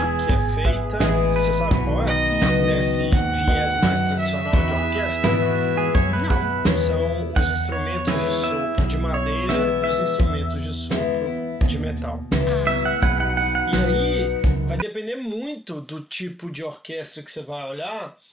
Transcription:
Already playing: fingered electric bass E1, steel-string acoustic guitar E2 E3 G#3 B3 E4, pedal steel guitar E4 G#4 B4, fiddle E5
0.29 fingered electric bass G#1, steel-string acoustic guitar B2, kick, open hi-hat
0.64 upright piano G#4 B4 E5, kick
0.99 fingered electric bass A1, steel-string acoustic guitar E3 G#3 B3 E4, upright piano G#4 B4 D#5, pedal steel guitar G#4, snare, open hi-hat
1.36 pedal steel guitar B4
1.71 fingered electric bass B1, steel-string acoustic guitar B2, pedal steel guitar E3 F#4 B4, kick, open hi-hat
1.91 pedal steel guitar D#3
2.07 fiddle D#5
2.41 fingered electric bass C#2, steel-string acoustic guitar F#3 B3 D#4 F#4, upright piano F#4 B4 D#5, snare, open hi-hat
3.12 fingered electric bass D#2, steel-string acoustic guitar G#2, fiddle F#5, kick, open hi-hat
3.48 upright piano F#4 B4 D#5, kick
3.82 steel-string acoustic guitar F#2, fingered electric bass F#2, upright piano F#4 B4 D#5, snare, open hi-hat
4.19 fiddle E5
4.53 steel-string acoustic guitar E2, fingered electric bass E2, pedal steel guitar D#4 F#4 B4, kick, open hi-hat
4.73 pedal steel guitar E4
4.79 pedal steel guitar G#4
5.23 fingered electric bass G#2, steel-string acoustic guitar E3 G#3 B3 E4, pedal steel guitar E4, upright piano G#4 B4 E5, snare, open hi-hat
5.42 pedal steel guitar F#4
5.77 pedal steel guitar G#4
5.94 fingered electric bass F#2, steel-string acoustic guitar B2, pedal steel guitar C#5, kick, open hi-hat
6.13 pedal steel guitar B4
6.29 upright piano G#4 B4 F#5, pedal steel guitar B4, kick
6.64 fingered electric bass E2, steel-string acoustic guitar E3 G#3 B3 E4, upright piano G#4 B4 C#5, snare, open hi-hat
7.00 steel-string acoustic guitar B3 E4
7.36 steel-string acoustic guitar E2, fingered electric bass E2, pedal steel guitar F#5, kick, closed hi-hat
7.72 pedal steel guitar C#5, closed hi-hat
8.06 steel-string acoustic guitar E3 G#3 B3 E4, pedal steel guitar E4 G#4 B4, snare, closed hi-hat
8.41 steel-string acoustic guitar B3 E4, pedal steel guitar E5
8.78 fingered electric bass B1, steel-string acoustic guitar B2, kick, closed hi-hat
9.14 pedal steel guitar C#5, closed hi-hat
9.48 steel-string acoustic guitar E3 G#3 B3 E4, pedal steel guitar E5, snare, closed hi-hat
9.84 pedal steel guitar E5
10.20 fingered electric bass E2, kick, closed hi-hat
10.56 closed hi-hat
10.89 steel-string acoustic guitar E3 G#3 B3 E4, snare, closed hi-hat
11.25 steel-string acoustic guitar B3 E4
11.61 fingered electric bass D#2, steel-string acoustic guitar B2, kick, closed hi-hat
11.97 closed hi-hat
12.31 fingered electric bass C#2, steel-string acoustic guitar E3 G#3 B3 E4, snare, closed hi-hat
12.66 steel-string acoustic guitar B3 E4, pedal steel guitar E5
12.85 pedal steel guitar F#5
13.02 fingered electric bass B1, steel-string acoustic guitar B2, pedal steel guitar E4 G#4 B4 F#5, kick, closed hi-hat
13.20 pedal steel guitar D#4 F#5
13.28 pedal steel guitar F#4
13.37 pedal steel guitar F#5, closed hi-hat
13.55 pedal steel guitar F#5
13.72 fingered electric bass B1, steel-string acoustic guitar F#3 B3 D#4 F#4, pedal steel guitar F#5, snare, closed hi-hat
14.44 fingered electric bass C#2, steel-string acoustic guitar F#2, kick, closed hi-hat

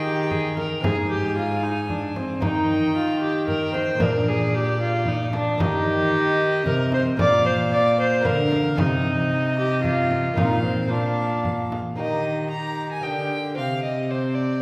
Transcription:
Already playing: lute D#3 A#3 D#4 G4, cello D#3, violin G5
0.04 viola G4
0.31 viola G#4, frame drum
0.57 viola A#4, frame drum
0.80 cello G#2, lute G#2 G#3 C4 D#4, viola G#4, violin G#5, frame drum
1.10 viola G4
1.36 viola F4
1.63 viola D#4
1.90 viola D4, frame drum
2.16 viola C4, frame drum
2.41 cello D#3, lute D#3 A#3 D#4, viola D#4, violin G5, frame drum
2.95 viola F4
3.21 viola G4
3.48 viola A#4, violin G5, frame drum
3.74 viola C5, frame drum
3.99 cello A#2, lute A#2 A#3 D4, viola A#4, frame drum
4.03 violin D5
4.28 viola G#4
4.55 viola G4
4.81 viola F4
5.06 viola D#4, frame drum
5.33 viola D4, frame drum
5.58 cello D#3, lute D#3 A#3 D#4, viola G4, frame drum
5.62 violin D#5
6.66 cello C3, lute C3, viola A#4, frame drum
6.92 viola C5, frame drum
7.16 cello A#2, lute A#2 A#3 F4, viola D5, frame drum
7.21 violin F5
7.46 viola C5
7.72 viola D5
8.00 viola C5
8.21 cello D3, lute A#3 F4
8.25 lute D3, viola A#4, violin F5, frame drum
8.52 frame drum
8.76 lute C3 D#4, cello C3, viola D#4, violin D#5, frame drum
9.58 viola G4
9.83 viola F4, frame drum
10.11 frame drum
10.34 cello A#2, lute A#3 D#4 F4, viola D#4, violin F5, frame drum
10.38 lute A#2
10.63 viola C4
10.88 cello A#2, lute A#3 F4, viola D4
10.92 lute A#2, violin F5
11.45 frame drum
11.72 frame drum
11.96 cello D#3, lute D#3 A#3 D#4 G4, violin D#5
12.00 viola G4
12.51 viola G4, violin A#5
12.92 violin G#5
13.01 lute D3 A#3 G4 D#5, cello D3, violin G5
13.06 viola G4
13.54 cello C3, lute C3 C4 G4, violin F5
13.59 viola G4
13.84 violin D#5
14.11 viola G4, violin C5
14.35 violin D5

